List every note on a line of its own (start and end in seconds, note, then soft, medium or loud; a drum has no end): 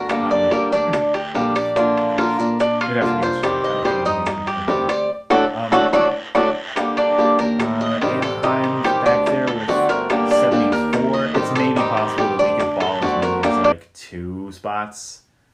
0.00 0.66 G1 medium
0.00 0.29 A#4 medium
0.09 0.49 D3 medium
0.09 0.50 G3 medium
0.09 0.50 A#3 medium
0.09 0.51 D4 medium
0.09 0.51 G4 medium
0.09 high bongo medium
0.09 high timbale medium
0.09 long guiro medium
0.09 claves medium
0.09 maracas medium
0.31 0.51 D5 medium
0.31 maracas soft
0.51 0.71 D3 medium
0.51 0.71 G3 medium
0.51 0.72 A#3 medium
0.51 0.72 D4 medium
0.51 0.71 G4 medium
0.51 0.72 A#4 medium
0.51 high bongo medium
0.51 high timbale medium
0.51 short guiro medium
0.51 maracas soft
0.72 1.31 D2 medium
0.72 0.92 A#3 soft
0.72 1.13 D4 medium
0.72 0.93 D4 soft
0.72 0.92 G4 soft
0.72 high bongo soft
0.72 short guiro medium
0.72 maracas medium
0.93 muted steel-string acoustic guitar stroke medium
0.93 high bongo medium
0.93 high timbale medium
0.93 long guiro medium
0.93 claves medium
0.93 maracas medium
1.14 1.55 G4 medium
1.14 high bongo soft
1.14 high timbale medium
1.14 maracas soft
1.34 2.33 A#1 medium
1.34 1.55 D3 medium
1.34 1.55 G3 medium
1.34 1.55 A#3 medium
1.34 1.55 D4 medium
1.34 1.54 G4 medium
1.34 high bongo medium
1.34 low bongo medium
1.34 short guiro medium
1.34 maracas soft
1.55 1.75 A#3 soft
1.55 1.76 D4 soft
1.55 1.76 G4 soft
1.55 1.76 D5 medium
1.55 high bongo soft
1.55 high timbale medium
1.55 short guiro medium
1.55 claves medium
1.55 maracas medium
1.76 2.16 D3 medium
1.76 2.17 A#3 medium
1.76 2.17 D4 medium
1.76 2.18 D4 medium
1.76 2.18 F4 medium
1.76 high bongo medium
1.76 long guiro medium
1.76 maracas medium
1.97 high timbale medium
1.97 maracas soft
2.17 2.38 D3 medium
2.17 2.38 A#3 medium
2.17 2.38 D4 medium
2.17 2.37 F4 medium
2.17 2.59 A#4 medium
2.17 high bongo medium
2.17 high timbale loud
2.17 short guiro medium
2.17 claves medium
2.17 maracas soft
2.38 2.98 A#2 medium
2.38 2.58 A#3 soft
2.38 2.59 D4 soft
2.38 2.59 F4 soft
2.38 high bongo soft
2.38 short guiro medium
2.38 maracas medium
2.59 2.80 D4 medium
2.59 muted steel-string acoustic guitar stroke medium
2.59 high bongo medium
2.59 high timbale medium
2.59 long guiro medium
2.59 maracas medium
2.81 3.21 F4 medium
2.81 high bongo soft
2.81 high timbale medium
2.81 claves medium
2.81 maracas soft
3.01 4.00 C2 loud
3.01 3.21 D3 medium
3.01 3.22 A#3 medium
3.01 3.22 D4 medium
3.01 3.21 F4 medium
3.01 high bongo medium
3.01 low bongo medium
3.01 short guiro medium
3.01 maracas soft
3.22 3.43 A#3 soft
3.22 3.43 D4 soft
3.22 3.42 F4 medium
3.22 3.63 C5 medium
3.22 high bongo soft
3.22 high timbale medium
3.22 short guiro medium
3.22 maracas medium
3.43 3.83 C3 medium
3.43 3.84 D#3 medium
3.43 3.84 G3 medium
3.43 3.85 C4 medium
3.43 3.85 G4 medium
3.43 high bongo medium
3.43 high timbale medium
3.43 long guiro medium
3.43 claves medium
3.43 maracas medium
3.64 3.84 D#5 medium
3.64 maracas soft
3.84 4.05 C3 medium
3.84 4.05 D#3 medium
3.84 4.05 G3 medium
3.84 4.05 C4 medium
3.84 4.04 G4 medium
3.84 4.05 C5 medium
3.84 high bongo medium
3.84 high timbale medium
3.84 short guiro medium
3.84 maracas soft
4.05 4.64 G2 medium
4.05 4.25 G3 soft
4.05 4.26 C4 soft
4.05 4.46 D#4 medium
4.05 4.25 G4 soft
4.05 high bongo soft
4.05 short guiro medium
4.05 maracas medium
4.26 muted steel-string acoustic guitar stroke medium
4.26 high bongo medium
4.26 high timbale medium
4.26 long guiro medium
4.26 claves medium
4.26 maracas medium
4.47 4.88 G4 medium
4.47 high bongo soft
4.47 high timbale medium
4.47 maracas soft
4.67 5.07 D2 medium
4.67 4.88 C3 medium
4.67 4.88 D#3 medium
4.67 4.88 G3 medium
4.67 4.88 C4 medium
4.67 4.87 G4 medium
4.67 high bongo medium
4.67 low bongo medium
4.67 low timbale medium
4.67 short guiro medium
4.67 maracas soft
4.88 5.10 G3 soft
4.88 5.09 C4 soft
4.88 5.09 G4 medium
4.88 5.09 D5 medium
4.88 high bongo soft
4.88 high timbale loud
4.88 short guiro medium
4.88 claves medium
4.88 maracas medium
5.30 5.46 D2 medium
5.30 5.44 F#3 medium
5.30 5.44 A3 medium
5.30 5.44 D4 medium
5.30 5.44 F#4 medium
5.30 5.44 A4 medium
5.30 high bongo loud
5.30 high timbale loud
5.30 claves loud
5.30 maracas loud
5.72 5.88 D2 medium
5.72 5.86 F#3 medium
5.72 5.86 A3 medium
5.72 5.86 D4 medium
5.72 5.86 F#4 loud
5.72 5.86 A4 loud
5.72 high bongo loud
5.72 high timbale loud
5.72 long guiro medium
5.72 claves medium
5.72 maracas loud
5.93 6.09 D2 medium
5.93 6.07 F#3 medium
5.93 6.06 A3 medium
5.93 6.07 D4 loud
5.93 6.07 D4 medium
5.93 6.07 F#4 medium
5.93 6.07 A4 medium
5.93 high bongo loud
5.93 high timbale medium
5.93 long guiro loud
5.93 claves loud
5.93 maracas loud
6.35 6.51 D2 loud
6.35 6.48 F#3 loud
6.35 6.48 A3 loud
6.35 6.48 D4 loud
6.35 6.49 D4 medium
6.35 6.49 F#4 medium
6.35 6.49 A4 medium
6.35 high bongo medium
6.35 high timbale loud
6.35 long guiro loud
6.35 claves loud
6.35 maracas medium
6.76 7.16 D3 medium
6.76 7.17 G3 medium
6.76 7.18 A#3 medium
6.76 7.18 D4 medium
6.76 7.18 G4 medium
6.76 high bongo medium
6.76 high timbale medium
6.76 claves medium
6.76 maracas medium
6.97 7.38 D4 medium
6.97 high bongo soft
6.97 high timbale medium
6.97 maracas soft
7.18 7.38 D3 medium
7.18 7.38 G3 medium
7.18 7.39 A#3 medium
7.18 7.39 D4 medium
7.18 7.38 G4 medium
7.18 high bongo medium
7.18 short guiro medium
7.18 maracas soft
7.39 7.98 D#2 loud
7.39 7.60 A#3 soft
7.39 7.60 D4 soft
7.39 7.59 G4 medium
7.39 7.80 A#4 medium
7.39 high bongo soft
7.39 high timbale medium
7.39 short guiro medium
7.39 maracas medium
7.60 muted steel-string acoustic guitar stroke medium
7.60 high bongo medium
7.60 high timbale medium
7.60 long guiro medium
7.60 claves medium
7.60 maracas medium
7.81 8.21 D#5 medium
7.81 high bongo soft
7.81 maracas soft
8.01 9.00 A1 medium
8.01 8.22 D#3 medium
8.01 8.22 G3 medium
8.01 8.22 C4 medium
8.01 8.21 G4 medium
8.01 high bongo medium
8.01 low bongo medium
8.01 high timbale medium
8.01 short guiro medium
8.01 maracas soft
8.22 8.43 G3 soft
8.22 8.43 C4 soft
8.22 8.42 G4 soft
8.22 8.43 A4 medium
8.22 high timbale medium
8.22 short guiro medium
8.22 claves medium
8.22 maracas medium
8.43 8.83 D#3 medium
8.43 8.84 G3 medium
8.43 8.85 C4 medium
8.43 8.84 D#4 medium
8.43 8.85 G4 medium
8.43 high bongo medium
8.43 long guiro medium
8.43 maracas medium
8.64 high timbale medium
8.64 maracas soft
8.84 9.05 D#3 medium
8.84 9.05 G3 medium
8.84 9.05 C4 medium
8.84 9.05 G4 medium
8.84 9.04 G4 medium
8.84 high bongo medium
8.84 high timbale loud
8.84 short guiro medium
8.84 claves medium
8.84 maracas soft
9.05 9.64 D2 loud
9.05 9.26 G3 soft
9.05 9.26 C4 soft
9.05 9.46 D4 medium
9.05 9.25 G4 soft
9.05 high bongo soft
9.05 short guiro medium
9.05 maracas medium
9.26 muted steel-string acoustic guitar stroke medium
9.26 high bongo medium
9.26 high timbale medium
9.26 long guiro medium
9.26 maracas medium
9.47 9.68 A4 medium
9.47 high bongo soft
9.47 high timbale medium
9.47 claves medium
9.47 maracas soft
9.67 10.66 G1 medium
9.67 9.88 D3 medium
9.67 9.88 A3 medium
9.67 9.88 C4 medium
9.67 9.87 F#4 medium
9.67 9.88 D5 medium
9.67 high bongo medium
9.67 low bongo medium
9.67 short guiro medium
9.67 maracas soft
9.88 10.10 A3 soft
9.88 10.09 C4 soft
9.88 10.09 F#4 medium
9.88 10.30 A#4 medium
9.88 high bongo soft
9.88 high timbale medium
9.88 short guiro medium
9.88 maracas medium
10.10 10.50 D3 medium
10.10 10.50 G3 medium
10.10 10.51 A#3 medium
10.10 10.51 D4 medium
10.10 10.52 G4 medium
10.10 high bongo medium
10.10 high timbale medium
10.10 long guiro medium
10.10 claves medium
10.10 maracas medium
10.31 10.71 D4 medium
10.31 high bongo soft
10.31 high timbale medium
10.31 maracas soft
10.51 10.71 D3 medium
10.51 10.71 G3 medium
10.51 10.72 A#3 medium
10.51 10.72 D4 medium
10.51 10.71 G4 medium
10.51 high bongo medium
10.51 short guiro medium
10.51 maracas soft
10.72 11.31 D#2 loud
10.72 10.93 A#3 soft
10.72 10.93 D4 soft
10.72 10.92 G4 medium
10.72 11.13 A#4 medium
10.72 high bongo soft
10.72 high timbale medium
10.72 short guiro medium
10.72 maracas medium
10.93 muted steel-string acoustic guitar stroke medium
10.93 high bongo medium
10.93 high timbale medium
10.93 long guiro medium
10.93 claves medium
10.93 maracas medium
11.14 11.54 D#5 medium
11.14 high bongo soft
11.14 maracas soft
11.34 12.33 A1 loud
11.34 11.54 D#3 medium
11.34 11.55 G3 medium
11.34 11.55 C4 medium
11.34 11.54 G4 medium
11.34 high bongo medium
11.34 low bongo medium
11.34 high timbale medium
11.34 low timbale medium
11.34 short guiro medium
11.34 maracas soft
11.55 11.75 G3 soft
11.55 11.76 C4 soft
11.55 11.75 G4 medium
11.55 11.76 A4 medium
11.55 high timbale loud
11.55 short guiro medium
11.55 claves medium
11.55 maracas medium
11.76 12.16 D#3 medium
11.76 12.17 G3 medium
11.76 12.18 C4 medium
11.76 12.17 D#4 medium
11.76 12.18 G4 medium
11.76 high bongo medium
11.76 long guiro medium
11.76 maracas loud
11.97 high timbale medium
11.97 maracas soft
12.18 12.38 D#3 medium
12.18 12.38 G3 medium
12.18 12.39 C4 medium
12.18 12.39 G4 medium
12.18 12.37 G4 medium
12.18 high bongo medium
12.18 high timbale medium
12.18 short guiro medium
12.18 claves medium
12.18 maracas soft
12.39 12.78 D2 medium
12.39 12.60 G3 soft
12.39 12.59 C4 soft
12.39 12.79 D4 medium
12.39 12.59 G4 soft
12.39 high bongo soft
12.39 short guiro medium
12.39 maracas medium
12.59 muted steel-string acoustic guitar stroke medium
12.59 high bongo medium
12.59 high timbale medium
12.59 long guiro medium
12.59 maracas medium
12.80 13.00 A1 medium
12.80 13.01 A4 medium
12.80 high bongo soft
12.80 high timbale medium
12.80 claves medium
12.80 maracas soft
13.01 13.73 G1 medium
13.01 13.21 D3 medium
13.01 13.22 A3 medium
13.01 13.22 C4 medium
13.01 13.21 F#4 medium
13.01 13.22 D5 medium
13.01 high bongo medium
13.01 low bongo medium
13.01 short guiro medium
13.01 maracas soft
13.22 13.43 A3 soft
13.22 13.43 C4 soft
13.22 13.42 F#4 soft
13.22 13.63 A#4 medium
13.22 high bongo soft
13.22 high timbale medium
13.22 short guiro medium
13.22 maracas medium
13.43 13.73 D3 medium
13.43 13.73 G3 medium
13.43 13.73 A#3 medium
13.43 13.73 D4 medium
13.43 13.73 G4 medium
13.43 high bongo medium
13.43 high timbale loud
13.43 long guiro medium
13.43 claves medium
13.43 maracas medium
13.64 13.73 D4 medium
13.64 high bongo soft
13.64 high timbale medium
13.64 maracas soft